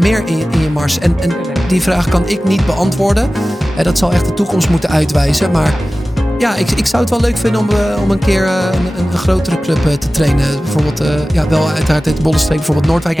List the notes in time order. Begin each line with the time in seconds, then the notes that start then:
Already playing: C#3 G#3 A#3
0.02 A#1 G#3 A#3 C#4 F4 G#4 C5 C#5, kick, closed hi-hat
0.27 muted clean electric guitar stroke, closed hi-hat
0.41 A#2 G#3 C#4 F4 C5, closed hi-hat
0.53 muted clean electric guitar stroke, kick, snare, clap, closed hi-hat
0.67 muted clean electric guitar stroke
0.79 F2 G#3 C#4 F4 C5, closed hi-hat
0.92 G#3 C#4 F4 C5, closed hi-hat
1.04 F2, muted clean electric guitar stroke, kick, closed hi-hat
1.18 G#3 C#4 F4 C#5, closed hi-hat
1.29 G#3 A#3 C#4 F4 G#4 C5 C#5, closed hi-hat
1.43 muted clean electric guitar stroke, closed hi-hat
1.56 A#2, muted clean electric guitar stroke, kick, snare, clap, closed hi-hat
1.69 G#3 C#4 F4 C5
1.81 A#1 G#3 C#4 F4 C5, open hi-hat
1.95 G1, muted clean electric guitar stroke, closed hi-hat
2.07 G#1 C3 F#3 A#3 D#4 F#4 G#4 C5, kick, closed hi-hat
2.32 muted clean electric guitar stroke, closed hi-hat
2.46 G#2 A#3 D#4 F#4 C5, closed hi-hat
2.58 A#1, muted clean electric guitar stroke, kick, snare, clap, closed hi-hat
2.72 muted clean electric guitar stroke
2.84 C2 A#3 D#4 F#4 D#5, closed hi-hat
2.97 A#3 D#4 F#4 C5, closed hi-hat
3.10 muted clean electric guitar stroke, kick, closed hi-hat
3.23 G#1 A#3 D#4 F#4 C5, closed hi-hat
3.35 G#2 A#3 D#4 F#4 G#4 C5, closed hi-hat
3.49 muted clean electric guitar stroke, closed hi-hat
3.61 kick, snare, clap, closed hi-hat
3.74 muted clean electric guitar stroke
3.86 G1 A#3 D#4 F#4 C5, open hi-hat
4.00 muted clean electric guitar stroke, closed hi-hat
4.11 G#1 F#3 A#3 D#4 F#4 G#4 C5 D#5, kick, closed hi-hat
4.26 closed hi-hat
4.38 muted clean electric guitar stroke, closed hi-hat
4.51 G#2 A#3 D#4 F#4 C5, closed hi-hat
4.63 muted clean electric guitar stroke, kick, snare, clap, closed hi-hat
4.77 muted clean electric guitar stroke, closed hi-hat
4.89 D#2 A#3 D#4 F#4 C5, closed hi-hat
5.02 A#3 D#4 F#4 C5, closed hi-hat
5.14 muted clean electric guitar stroke, kick, closed hi-hat
5.28 D#2 A#3 D#4 F#4 D#5
5.40 F#2 A#3 D#4 F#4 G#4 C5 D#5, closed hi-hat
5.54 G#1, muted clean electric guitar stroke, closed hi-hat
5.66 muted clean electric guitar stroke, kick, snare, clap, closed hi-hat
5.79 G1 A#3 D#4 F#4 C5, closed hi-hat
5.91 G#1 A#3 D#4 F#4 C5, open hi-hat
6.05 A1, muted clean electric guitar stroke, closed hi-hat
6.16 A#1 C#3 G#3 A#3 C#4 F4 G#4 C5, kick, closed hi-hat
6.43 muted clean electric guitar stroke, closed hi-hat
6.56 A#2 G#3 C#4 F4 C5, closed hi-hat
6.68 C#2, muted clean electric guitar stroke, kick, snare, clap, closed hi-hat
6.82 muted clean electric guitar stroke
6.94 F2 G#3 C#4 F4 C#5, closed hi-hat
7.07 G#3 C#4 F4 C5, closed hi-hat
7.20 muted clean electric guitar stroke, kick, closed hi-hat
7.33 A#1 G#3 C#4 F4 C5, closed hi-hat
7.45 A#2 G#3 A#3 C#4 F4 G#4 A#4 C5, closed hi-hat
7.59 muted clean electric guitar stroke, closed hi-hat
7.71 kick, snare, clap, closed hi-hat
7.85 muted clean electric guitar stroke
7.96 A1 G#3 C#4 F4 C5, open hi-hat
8.10 muted clean electric guitar stroke, closed hi-hat
8.22 A#1 G#3 A#3 C#4 F4 G#4 C5 C#5, kick, closed hi-hat
8.48 muted clean electric guitar stroke, closed hi-hat
8.61 A#2 G#3 C#4 F4 C5, closed hi-hat
8.73 muted clean electric guitar stroke, kick, snare, clap, closed hi-hat
8.87 muted clean electric guitar stroke
8.99 F2 G#3 C#4 F4 C5, closed hi-hat
9.13 G#3 C#4 F4 C5, closed hi-hat
9.24 F2, muted clean electric guitar stroke, kick, closed hi-hat
9.38 G#3 C#4 F4 C#5, closed hi-hat
9.50 G#3 A#3 C#4 F4 G#4 C5 C#5, closed hi-hat
9.64 muted clean electric guitar stroke, closed hi-hat
9.76 A#2 G#3 C#4 F4 C5, kick, snare, clap, closed hi-hat
9.90 muted clean electric guitar stroke
10.02 A#1, muted clean electric guitar stroke, open hi-hat
10.15 G1 G#3 C#4 F4 C#5, closed hi-hat
10.27 G#1 C3 F#3 A#3 D#4 F#4 G#4 C5, kick, closed hi-hat
10.53 muted clean electric guitar stroke, closed hi-hat
10.66 G#2 A#3 D#4 F#4 C5, closed hi-hat
10.79 A#1, muted clean electric guitar stroke, kick, snare, clap, closed hi-hat
10.93 muted clean electric guitar stroke
11.04 C2 A#3 D#4 F#4 D#5, closed hi-hat
11.18 A#3 D#4 F#4 C5, closed hi-hat
11.30 muted clean electric guitar stroke, kick, closed hi-hat
11.44 G#1 A#3 D#4 F#4 C5, closed hi-hat
11.55 G#2 A#3 D#4 F#4 G#4 C5, closed hi-hat
11.70 muted clean electric guitar stroke, closed hi-hat
11.81 kick, snare, clap, closed hi-hat
11.95 muted clean electric guitar stroke
12.07 E1 A#3 D#4 F#4 C5, open hi-hat
12.21 muted clean electric guitar stroke, closed hi-hat
12.33 F1 D#3 F3 C4 D#4 F4 G#4 D#5, kick, closed hi-hat
12.46 closed hi-hat
12.58 muted clean electric guitar stroke, closed hi-hat
12.72 F2 C4 D#4 G#4 C5, closed hi-hat
12.84 muted clean electric guitar stroke, kick, snare, clap, closed hi-hat
12.98 muted clean electric guitar stroke, closed hi-hat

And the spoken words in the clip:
meer in, in je mars? En, en Tuurlijk. die vraag kan ik niet beantwoorden. Dat zal echt de toekomst moeten uitwijzen. Maar Ja. ja, ik, ik zou het wel leuk vinden om, eh, om een keer eh, een, een, een grotere club eh, te trainen. Bijvoorbeeld, eh, ja, wel uiteraard het Bollenstreek, bijvoorbeeld Noordwijk Ja.